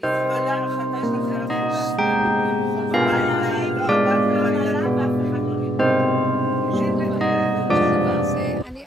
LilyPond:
<<
  \new Staff \with { instrumentName = "Church bells" } { \time 3/4 \key c \minor \tempo 4 = 63 << { c''4. ees''8 g''4 | f''4 d''4. r8 | c''4. ees''8 d''4 | } \\ { g'2. | g'2. | g'2 aes'4 | } >> }
  \new Staff \with { instrumentName = "Church bells" } { \time 3/4 \key c \minor c'4 bes4 aes4 | b4 aes4 b4 | c'4 g4 f4 | }
>>